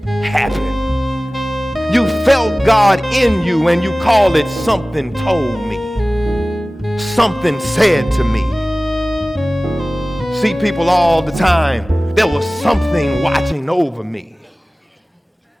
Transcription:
0.03 G#1 G#3 G#4
0.45 G1 G#3 C4 C#4 F#4 A#4
0.49 C5
0.88 C2
1.31 C4 C5
1.73 D#2 D#4 D#5
2.02 G#3 C#4 F#4 A#4
2.45 G#3 C#4 F#4 A#4
2.57 C2 C#4 C#5
3.01 C4 C5
3.27 D#2
3.42 D#2 A#3 A#4
3.71 C4 C5
4.27 C2
4.55 A#3 D#4 G#4 C5
4.69 A#1
5.11 G#1 C4 C5
5.54 A#3 A#4
5.83 muted upright bass stroke
5.95 A#1 G#3
6.00 G#4
6.25 F3 A#3 D#4 G#4
6.38 D#2
6.79 G#1 G#3
6.84 G#4
7.24 C4 C5
7.50 muted upright bass stroke
7.64 A#1
7.94 C#3 G#3 F#4 C5
8.07 A#1 C4 C5
8.50 G#1 D#4 D#5
9.21 G1
9.34 F#1 C#4 C#5
9.63 F3 A#3 D#4 G#4
9.76 C4 C5
10.19 B1 B3 B4
10.48 C#4 C#5
11.04 F#1
11.33 D#3 G#3 C#4 F#4
11.47 D#2
11.89 E2 F#3 B3 E4 A4
12.18 A3 A4
12.31 F#2
12.59 C#4 C#5
12.72 D2 D4 D5
13.02 C#4 C#5
13.15 C#2

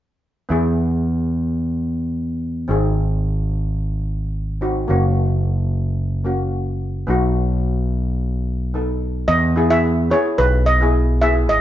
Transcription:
0.49 E2 B3 E4 G#4
2.68 G#1 C4 D#4 G#4
4.61 C4 D#4 F#4
4.88 F#1 A#3 C#4 F#4
6.24 A#3 C#4 F#4
7.07 B1 B3 D#4 F#4
8.74 B3 D#4 A4
9.28 E2 D#5
9.56 B3 E4 G#4
9.70 B3 E4 G#4 E5
10.10 B3 E4 G#4 C#5
10.38 B1 B4
10.66 D#5
10.81 B3 E4 G#4
11.21 B3 E4 G#4 E5
11.49 G#1 D#5

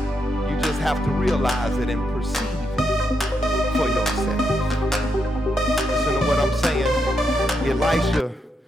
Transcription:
Already playing: G1 G3 B3 D4 B4 D5
0.64 clap
1.07 G1
1.28 clap
1.50 clap
2.35 clap
2.78 G#1 G#3 C4 D#4 C5 D#5
2.89 G4
3.00 C5
3.10 C4
3.21 G4, clap
3.32 C5
3.42 C4 D#5
3.53 G4
3.64 C5
3.75 C4 D#5
3.85 G4
3.96 C5
4.07 C4, clap
4.17 G4
4.28 C5
4.39 C4 D#5
4.50 G#1 G4
4.60 C5
4.71 C4, clap
4.82 G4
4.92 C5, clap
5.03 C4
5.14 G4
5.25 C5
5.35 C4
5.46 G4
5.57 C5 D#5
5.67 C4
5.78 G4, clap
5.89 C5 D#5
6.00 C4
6.10 G4
6.21 A#1 F3 A#3 D4 A#4 C5 D5
6.32 C4
6.42 G4
6.53 C5
6.64 C4, clap
6.75 G4
6.85 C5
6.96 C4
7.07 G4
7.18 C5 D5
7.28 C4
7.39 G4
7.50 C5, clap
7.60 C4
7.71 G4
7.82 C5 D5
7.92 A#1 C4
8.03 G4
8.14 C5, clap

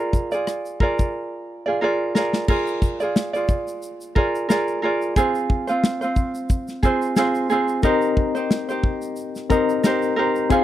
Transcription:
Already playing: F4 G#4 A#4 D5
0.13 kick, shaker
0.32 F4 G#4 D5, shaker
0.47 cross-stick, shaker
0.66 shaker
0.80 F4 G#4 A#4 D5, kick
0.99 kick, shaker
1.66 F4 G#4 D5
1.81 F4 G#4 A#4 D5
2.15 F4 G#4 A#4 D5, snare
2.33 snare
2.48 F4 G#4 A#4 D5, kick, crash
2.67 shaker
2.82 kick, shaker
3.00 F4 G#4 D5, shaker
3.16 snare, shaker
3.33 F4 G#4 D5, shaker
3.48 kick, shaker
3.68 shaker
3.83 shaker
4.01 shaker
4.15 F4 G#4 A#4 D5, kick
4.35 shaker
4.49 F4 G#4 A#4 D5, snare, shaker
4.68 shaker
4.82 F4 G#4 A#4 D5
5.02 shaker
5.16 C4 F4 G#4 C5, kick, shaker
5.35 shaker
5.50 kick
5.67 C4 F4 C5, shaker
5.84 snare, shaker
6.01 C4 F4 C5, shaker
6.16 kick, shaker
6.35 shaker
6.49 kick, shaker
6.68 snare, shaker
6.83 C4 F4 G#4 C5, kick, shaker
7.02 shaker
7.16 C4 F4 G#4 C5, snare, shaker
7.35 shaker
7.50 C4 F4 G#4 C5, shaker
7.68 shaker
7.83 C4 D#4 G4 A#4 C5 D#5, kick, shaker
8.02 shaker
8.17 kick
8.35 D#4 G4 C5, shaker
8.51 snare, shaker
8.69 D#4 G4 C5, shaker
8.83 kick
9.02 shaker
9.16 shaker
9.35 snare, shaker
9.50 C4 D#4 G4 A#4 C5 D#5, kick, shaker
9.69 shaker
9.83 D#4 G4 A#4 C5, snare, shaker
10.02 shaker
10.16 D#4 G4 A#4 C5
10.35 shaker
10.50 C4 D#4 F4 G#4 C5 F5, kick, shaker

